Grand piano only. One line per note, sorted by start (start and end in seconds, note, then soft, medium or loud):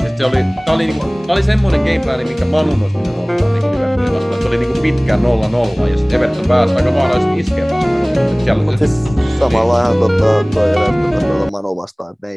0.02 0.22 D5 medium
0.22 0.34 E5 loud
0.36 0.56 F#5 loud
0.57 0.94 F#5 loud
1.03 1.22 G3 medium
1.03 1.22 C4 medium
1.03 1.23 F4 medium
1.03 1.23 G#4 medium
1.69 1.89 G3 medium
1.69 1.89 C4 medium
1.69 1.89 F4 medium
1.69 1.89 G#4 medium
2.61 2.72 D#3 medium
2.61 2.71 G#3 medium
2.61 2.72 D4 medium
2.61 2.72 F4 medium
2.94 3.38 F3 medium
2.94 3.38 A#3 medium
2.94 3.38 D#4 medium
2.94 3.38 G4 medium
4.08 4.28 F3 medium
4.08 4.28 A#3 medium
4.08 4.28 D#4 medium
4.08 4.28 G4 medium
4.76 5.10 D#3 medium
4.76 5.11 G#3 medium
4.76 5.10 D4 medium
4.76 5.10 F4 medium
5.11 5.30 C#3 medium
5.11 5.30 F#3 medium
5.11 5.30 B3 medium
5.11 5.30 F4 medium
5.79 6.11 D#3 medium
5.79 6.11 G#3 medium
5.79 6.11 C#4 medium
5.79 6.29 G#4 medium
6.12 6.32 D#3 medium
6.12 6.32 G#3 medium
6.12 6.32 C#4 medium
6.12 6.32 F#4 medium
6.81 7.32 C#3 medium
6.81 7.32 B3 medium
6.81 7.32 F4 medium
6.81 7.13 F#4 medium
7.15 7.34 D#3 medium
7.15 7.34 G#3 medium
7.15 7.34 C#4 medium
7.15 7.34 F#4 medium
7.82 8.15 F3 medium
7.82 8.14 A#3 medium
7.82 8.15 D#4 medium
7.82 8.15 G#4 medium
8.16 8.67 F3 medium
8.16 8.67 A#3 medium
8.16 8.67 D#4 medium
8.16 8.67 G#4 medium
8.82 9.15 D#3 medium
8.82 9.16 G#3 medium
8.82 9.15 C#4 medium
8.82 9.16 F#4 medium
9.17 9.68 D#3 medium
9.17 9.69 G#3 medium
9.17 9.68 C#4 medium
9.17 9.69 F#4 medium
9.84 10.36 D#3 medium
9.84 10.36 G#3 medium
9.84 10.36 C#4 medium
9.84 10.36 F#4 medium
10.18 10.39 E3 medium
10.18 10.38 A3 medium
10.18 10.39 D4 medium
10.18 10.39 G4 medium
10.41 10.70 D#3 medium
10.41 10.70 G#3 medium
10.41 10.70 C#4 medium
10.41 10.70 F#4 medium
10.88 11.39 C#3 medium
10.88 11.39 F#3 medium
10.88 11.39 B3 medium
10.88 11.39 F4 medium
11.21 11.49 D#3 medium
11.21 11.49 G#3 medium
11.21 11.49 C#4 medium
11.21 11.49 F#4 medium